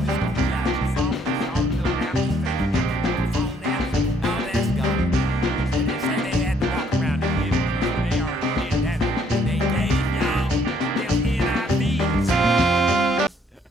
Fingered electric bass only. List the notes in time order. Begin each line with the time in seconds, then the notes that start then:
Already playing: D2
0.21 A#1
0.36 C2
0.81 C2
1.55 A#1
1.70 C2
2.13 C3
2.29 D#2
2.60 G2
2.74 A#1
3.18 A#1
3.92 G#1
4.08 A#1
4.54 A#2
4.69 D2
4.98 F2
5.12 C2
5.58 C2
6.33 A#1
6.47 C2
6.93 C3
7.07 D#2
7.37 G2
7.51 A#1
7.97 A#1
8.72 G#1
8.86 A#1
9.30 A#2
9.45 D2
9.76 A#1
9.90 C2
10.35 C2
11.10 A#1
11.25 C2
11.70 C3
11.85 D#2
12.14 G2
12.28 A#1
12.44 A#2
12.59 F2